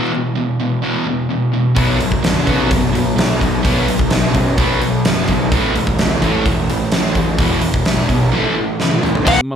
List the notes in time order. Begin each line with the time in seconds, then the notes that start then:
Already playing: E2 B2 E3
0.13 E2 B2
0.37 E2 B2
0.61 E2 B2
0.83 E2 B2 E3
1.06 E2 B2
1.29 E2 B2
1.52 E2 B2
1.75 B1 B2 F#3 B3, kick, open hi-hat
2.00 F#1 B2 F#3, open hi-hat
2.12 kick
2.23 E2 B2 F#3, snare, open hi-hat
2.47 B1 B2 F#3 B3, kick, open hi-hat
2.71 F#1 B2 F#3, kick, open hi-hat
2.93 B1 B2 F#3, open hi-hat
3.17 B1 B2 F#3, snare, open hi-hat
3.41 B2 F#3, kick, open hi-hat
3.65 B1 B2 F#3 B3, kick, open hi-hat
3.88 B1 B2 F#3, open hi-hat
3.99 kick
4.10 B1 B2 F#3, snare, open hi-hat
4.34 F#2 B2 F#3, kick, open hi-hat
4.58 B1 B2 F#3 B3, kick, open hi-hat
4.81 B1 B2 F#3, open hi-hat
5.05 F#1 B2 F#3, snare, open hi-hat
5.28 B1 B2 F#3, kick, open hi-hat
5.52 A1 A2 E3 A3, kick, open hi-hat
5.75 E1 A2 E3, open hi-hat
5.87 kick
5.99 C#2 A2 E3, snare, open hi-hat
6.22 A1 A2 E3 A3, kick, open hi-hat
6.46 E1 A2 E3, kick, open hi-hat
6.69 A1 A2 E3, open hi-hat
6.92 A1 A2 E3, snare, open hi-hat
7.15 A2 E3, kick, open hi-hat
7.38 E1 E2 B2 E3, kick, open hi-hat
7.61 E1 E2 B2, open hi-hat
7.74 kick
7.85 E1 E2 B2, snare, open hi-hat
8.09 B1 E2 B2, kick, open hi-hat
8.33 A2 E3 A3
8.58 A2 E3
8.80 A2 E3, snare
8.91 high tom
9.03 A2 E3, mid tom
9.15 floor tom
9.27 B1 B2 D#3 F#3 B3 D#4 F#5, kick, crash